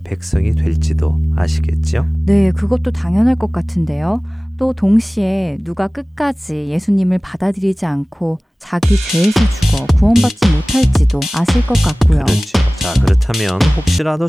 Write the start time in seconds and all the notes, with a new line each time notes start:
Already playing: F2
0.33 D#2
8.83 kick, closed hi-hat, crash
8.97 closed hi-hat
9.09 open hi-hat
9.24 closed hi-hat
9.36 kick, snare, closed hi-hat
9.62 G#1, open hi-hat
9.77 closed hi-hat
9.89 D#2, kick, closed hi-hat
10.16 G#2, open hi-hat
10.30 closed hi-hat
10.42 kick, snare, open hi-hat
10.69 muted fingered electric bass stroke, open hi-hat
10.83 C2, closed hi-hat
10.95 kick, closed hi-hat
11.10 closed hi-hat
11.22 open hi-hat
11.37 closed hi-hat
11.48 kick, snare, closed hi-hat
11.75 G#1, open hi-hat
11.89 closed hi-hat
12.01 D#2, kick, closed hi-hat
12.16 muted fingered electric bass stroke
12.28 G#2, open hi-hat
12.43 closed hi-hat
12.54 kick, snare, closed hi-hat
12.81 muted fingered electric bass stroke, open hi-hat
12.95 C2, closed hi-hat
13.07 kick, closed hi-hat
13.22 closed hi-hat
13.34 open hi-hat
13.49 closed hi-hat
13.61 kick, snare, closed hi-hat
13.87 F2, open hi-hat